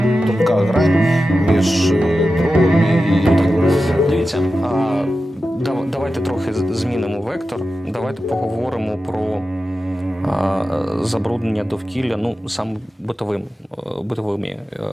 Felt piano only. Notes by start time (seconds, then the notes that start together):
0.04 F#4
0.40 B4
0.76 F#4
0.94 E4
1.30 D4
1.48 E4
1.66 E4
1.83 F#4
2.19 A4
2.55 F#4
2.73 E4
3.08 D4
3.26 E4
3.44 E4
3.62 F#4
3.99 A4
4.34 F#4
4.53 E4
4.71 F#4
5.06 F#4
5.43 E4
5.60 F#4
5.97 G4
6.17 F#4
6.36 E4
6.55 F#4
6.94 F#4
7.35 E4
7.55 F#4
7.97 G4
8.20 F#4 A4
8.28 C#5
8.32 F#5